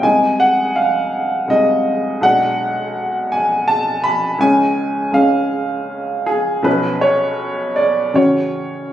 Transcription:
X:1
M:3/4
L:1/8
Q:1/4=82
K:Abmix
V:1 name="Upright piano"
a g f2 e2 | [K:C#phr] f3 g a b | g2 ^e3 G | B c2 d c2 |]
V:2 name="Upright piano"
[C,,A,EA]4 [C,,A,EA]2 | [K:C#phr] [B,,,G,DG]6 | [C,,G,CG]2 [C,,G,CG]4 | [B,,,^E,CG]4 [A,,,C,CF]2 |]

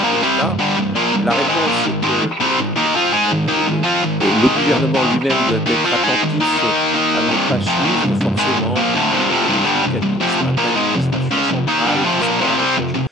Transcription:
X:1
M:4/4
L:1/8
Q:1/4=165
K:Cm
V:1 name="Distorted electric guitar" clef=bass
[B,,F,B,] [C,G,C] [C,,G,,] [G,,D,G,] [C,,G,,] [B,,F,B,] [C,,G,,] [C,,G,,C,] | [A,,E,A,] [B,,F,B,] [A,,E,] [A,,E,A,] z [C,G,C] [A,,E,] [E,B,E] | [F,CF] [A,EA] [A,,E,] [E,B,E] [A,,E,] [F,CF] [A,,E,] [A,,E,A,] | [A,,E,A,] [B,,F,B,] [A,,E,] [A,,E,A,] z [C,G,C] [A,,E,] [E,B,E] |
[F,CF] [A,EA] [A,,E,] [E,B,E] [E,B,E]2 [E,B,E]2 | [C,,G,,C,] [C,,G,,] [F,,C,F,] [E,,B,,E,] [C,,G,,] [C,,G,,] [A,,E,A,] [C,,G,,] | [B,,F,B,] [D,,=A,,D,] [C,,G,,C,] [F,,C,F,] [C,,G,,C,] [G,,D,G,] [C,,G,,] [C,,G,,] | [F,,C,F,] [F,,C,] [B,,F,B,] [A,,E,A,] [F,,C,] [F,,C,] [_D,A,_D] [F,,C,] |
[E,B,E] [G,,D,G,] [F,,C,F,] [B,,F,B,] [F,,C,F,] [C,G,C] [F,,C,] [F,,C,] |]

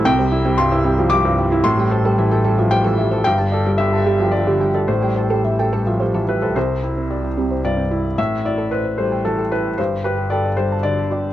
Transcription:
X:1
M:3/4
L:1/16
Q:1/4=112
K:C
V:1 name="Synth pluck"
C c E C G c C G E C G E | A g c A e g A e c A e c | G a d G g a G g d G g d | A g c A e g A e c A e c |
C z G C G E C c E C E z | A z e A e c A g c A c z | G z g G g d G a d G d z |]
V:2 name="Felt piano"
g4 c'4 d'4 | c'8 g4 | g4 e4 d4 | c8- c2 B2 |
c8 d4 | e2 d2 B2 c2 A2 B2 | c2 B2 d2 c2 d4 |]
V:3 name="Felt piano" clef=bass
C,, G, E G, G,, E G, F, G, G,, G, E | A,, G, A G, E, A G, F, G, E, G, A | G,, G, A G, D, A G, F, G, D, G, A | A,, G, A G, E, A G, F, G, E, G, A |
C,,2 E2 d2 G,2 G,,2 E2 | A,,2 E2 c2 G,2 E,2 E2 | G,,2 G2 A2 G,2 D,2 G2 |]
V:4 name="Double bass" clef=bass
C,,12 | A,,,12 | G,,,12 | A,,,12 |
C,,12 | A,,,12 | G,,,12 |]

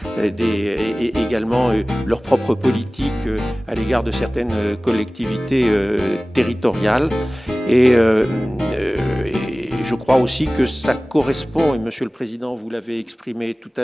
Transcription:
X:1
M:4/4
L:1/16
Q:"Swing" 1/4=161
K:F
V:1 name="Steel-string acoustic guitar"
[F,C_EA]2 z2 [F,CEA] z3 [F,CEA]2 z2 [F,CEA] z3 | [C,G,B,EG]2 z2 [C,G,B,EG] z3 [C,G,B,EG]2 z2 [C,G,B,EG] z3 | [D,F,B,DG]2 z2 [D,F,B,DG] z3 [C,G,B,EG]2 z2 [C,G,B,EG] z3 | [F,C_EA]2 z2 [F,CEA] z3 [F,CEA]2 z2 [F,CEA] z3 |
[F,C_EA]2 z2 [F,CEA] z3 [F,CEA]2 z2 [F,CEA] z3 | [F,C_E_A]2 z2 [F,CEA] z3 [F,CEA]2 z2 [F,CEA] z3 | [C,G,B,EG]2 z2 [C,G,B,EG] z3 [C,G,B,EG]2 z2 [C,G,B,EG] z3 | [D,F,CDA]2 z2 [D,F,CDA] z3 [D,F,CDA]2 z2 [D,F,CDA] z3 |]
V:2 name="Upright bass" clef=bass
F,,8 _E,,4 D,,4 | C,,8 G,,8 | G,,,8 C,,8 | F,,8 C,,8 |
F,,8 C,,8 | F,,8 C,,8 | C,,4 A,,,4 B,,,4 C,,4 | D,,8 A,,,8 |]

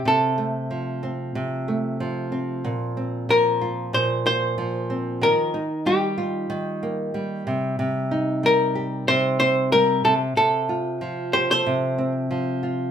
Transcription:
X:1
M:4/4
L:1/16
Q:"Swing 16ths" 1/4=93
K:Fmix
V:1 name="Hollow-body jazz guitar"
A12 z4 | z4 B4 c2 c6 | B4 G8 z4 | z4 B4 c2 c2 B2 A2 |
A4 z2 c c4 z4 z |]
V:2 name="Nylon-string guitar" clef=bass
C,2 A,2 F,2 C2 C,2 A,2 F,2 C2 | B,,2 C2 F,2 F2 B,,2 B,2 F,2 C2 | E,2 E2 G,2 F2 E,2 B,2 G,2 C,2 | C,2 E2 G,2 G2 C,2 C2 G,2 C,2 |
C,2 F2 F,2 G A C,2 C2 F,2 F2 |]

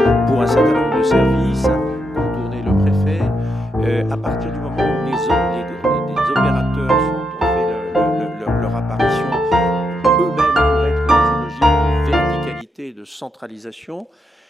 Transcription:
X:1
M:4/4
L:1/16
Q:"Swing" 1/4=114
K:Bb
V:1 name="Grand piano"
[B,F]2 [B,G] [CA] [Ec] [DB] [CA]2 [=EB]4 [_Ec]4 | [DB]12- [DB]2 z2 | z4 [Gdg]2 [Aa]2 [Bfb]4 [cc']2 [dd']2 | [fc'f']4 [cac']4 [Afa]4 [Fcf]4 |
z4 [Gdg]2 [Aa]2 [Bfb]4 [cc']2 [dd']2 | [fd'f']4 [dbd']4 [Bfb]4 [Fdf]4 |]
V:2 name="Grand piano" clef=bass
[B,,,B,,]4 [D,B,]4 [C,,C,=E,G,B,]4 [F,,_E,F,A,]4 | [B,,,B,,]4 [G,,,G,,]4 [B,,,B,,]4 [A,,,A,,]4 | [B,,,B,,]4 [D,F,B,]4 [F,,F,]4 [D,F,B,]4 | [C,,C,]4 [E,F,A,]4 [F,,F,]4 [E,F,A,]4 |
[B,,,B,,]4 [D,F,B,]4 [F,,F,]4 [D,F,B,]4 | [D,,D,]4 [D,F,B,]4 [D,,D,]4 [D,F,B,]4 |]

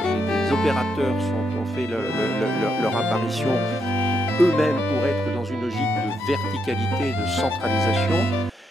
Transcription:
X:1
M:2/4
L:1/16
Q:1/4=127
K:C
V:1 name="Violin"
d4 c4 | B4 d2 e2 | e4 g4 | f2 c2 d4 |
g4 e2 c2 | d4 z4 | ^f3 a b3 a | g3 e f3 a |
g3 f e2 d2 |]
V:2 name="Violin"
^F2 G2 A4 | D6 z2 | G8 | F8 |
F4 E4 | B6 z2 | z2 c2 z2 B2 | z2 _B2 z2 A2 |
E4 F4 |]
V:3 name="Viola"
A,4 A,4 | B,6 z2 | C, E, G, C G, E, C, E, | C, F, A, C D, F, A, C |
B,4 C4 | D4 D2 E2 | z2 D2 z2 D2 | z2 C2 z2 C2 |
C4 B,4 |]
V:4 name="Cello" clef=bass
^F,,8 | G,,6 z2 | C,8 | A,,8 |
G,,4 A,,4 | G,,6 z2 | A,,4 G,,4 | G,,4 F,,4 |
G,,8 |]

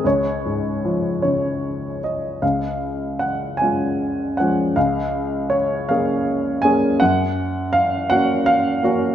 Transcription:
X:1
M:6/8
L:1/8
Q:3/8=53
K:Db
V:1 name="Upright piano"
d3 d2 e | f2 g a2 g | f2 d f2 a | g2 f g f2 |]
V:2 name="Upright piano"
D,, A,, F, D,3 | D,,3 [A,DF]2 [F,A,D] | D,,3 [B,DA]2 [B,DA] | G,,3 [B,DG]2 [B,DG] |]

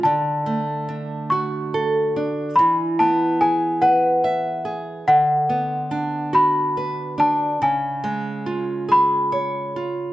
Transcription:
X:1
M:6/8
L:1/8
Q:3/8=47
K:Dlyd
V:1 name="Celesta"
a3 c'3 | b a g f2 z | f3 b2 a | g3 b3 |]
V:2 name="Nylon-string guitar"
D, A, D F A D | E, B, G B e G | D, B, D F B D | C, G, ^E G c E |]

